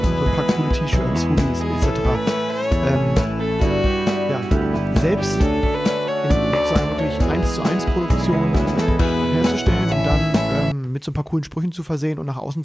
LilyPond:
<<
  \new Staff \with { instrumentName = "Fiddle" } { \time 4/4 \key e \mixolydian \tempo 4 = 134 b'2~ b'8 r4 gis'8 | a'8. b'8. cis''4. r8 a'8 | fis'2 r4. g'8 | a'8. b'8. cis''8 d''4. cis''8 |
gis'2. r8 a'8 | b'4 fis''4 e''4 e''4 | }
  \new Staff \with { instrumentName = "Upright piano" } { \time 4/4 \key e \mixolydian r1 | <e' a' cis''>4 <e' a' cis''>4 <e' a' cis''>8 <e' a' cis''>8 <e' a' cis''>4 | <g e' b'>4 <g e' b'>4 <e' g' a'>8 <e' g' b'>8 <e' g' cis''>4 | <d' fis' cis''>4 <fis' cis''>4 <d' fis' cis''>8 <d' fis' cis''>8 <fis' e''>4 |
<e' gis' b'>4 <e' gis' d''>4 <e' gis' d''>8 <e' gis' b'>8 <e' gis' cis''>4 | <e' gis' b'>4 <e' gis' cis''>8 <e' a' cis''>4~ <e' a' cis''>16 r16 <e' a' cis''>4 | }
  \new Staff \with { instrumentName = "Twelve-string acoustic guitar" } { \time 4/4 \key e \mixolydian <e, b, e gis b e'>8 <e gis b e'>8 <e, b, e gis b e'>8 <e gis b e'>8 <e gis b e'>16 <e gis b e'>16 <e gis b e'>8 <e, b, e gis b e'>8 <e gis b e'>16 <e gis b e'>16 | <a, e a cis' e'>8 <e a cis' e'>8 <a, e a cis' e'>8 <e a cis' e'>8 <e a cis' e'>16 <a cis' e'>16 <e a cis' e'>8 <a, e a cis' e'>8 <e a cis' e'>16 <a cis' e'>16 | <g, d e g b e'>8 <e g b e'>8 <g, d e g b e'>8 <e g b e'>8 <e g b e'>16 <e g b e'>16 <e g b e'>8 <g, d e g b e'>8 <e g b e'>16 <e g b e'>16 | <d a cis' fis'>8 <d a cis' fis'>8 <d a cis' fis'>8 <d a cis' fis'>8 <d a cis' fis'>16 <a cis' fis'>16 <d a cis' fis'>8 <d a cis' fis'>8 <d a cis' fis'>16 <a cis' fis'>16 |
<e, b, e gis b e'>8 <e gis b e'>8 <e, b, e gis b e'>8 <e gis b e'>8 <e gis b e'>16 <e gis b e'>16 <e gis b e'>8 <e, b, e gis b e'>8 <e gis b e'>16 <e gis b e'>16 | <e, b, e gis b e'>8 <e gis b e'>8 <e, b, e gis b e'>16 <e gis b e'>16 <a, e a cis' e'>8. <a cis' e'>16 <e a cis' e'>8 <a, e a cis' e'>8 <e a cis' e'>16 <a cis' e'>16 | }
  \new Staff \with { instrumentName = "Clean electric guitar" } { \clef bass \time 4/4 \key e \mixolydian e,8 gis8 b8 e'8 gis8 b8 e8 gis8 | a,8 a8 cis'8 e'8 a8 cis'8 e8 a8 | g,8 g8 b8 e'8 g8 b8 e8 g8 | d8 a8 cis'8 fis'8 a8 cis'8 d8 a8 |
e,8 gis8 b8 e'8 gis8 b8 e8 gis8 | e,8 b,8 e8 a,8 cis'8 e'8 cis'8 e8 | }
  \new Staff \with { instrumentName = "Picked electric bass" } { \clef bass \time 4/4 \key e \mixolydian e,8 r4. b,,8 e,4. | a,,8 r4. e,8 a,,4. | g,,8 r4. d,8 g,,4. | d,8 r4. a,,8 d,4. |
e,8 r4. b,,8 cis,8 d,8 e,8 | e,4. a,,4. a,,4 | }
  \new DrumStaff \with { instrumentName = "Drums" } \drummode { \time 4/4 <hh bd>8 bd8 <hh sn>8 bd8 <hh bd>4 <hh bd sn>4 | <hh bd>8 bd8 <hh sn>8. sn16 <hh bd>4 <hh bd sn>4 | <hh bd>8 bd8 <hh sn>8. sn16 <hh bd>8 sn8 <hh bd sn>4 | <hh bd>8 bd8 <hh sn>4 <hh bd>8 sn8 <hh bd sn>4 |
<hh bd>8 bd8 <hh sn>8 bd8 <hh bd>4 <bd sn>16 sn16 sn16 bd16 | <cymc bd>4 <hh sn>8 bd8 hh8 bd8 <hh sn>4 | }
>>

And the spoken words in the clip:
so ein paar coole T-Shirts, Hoodies etc. Ähm, ja, selbst in sozusagen wirklich eins zu eins Produktion herzustellen und dann ähm, mit so ein paar coolen Sprüchen zu versehen und nach außen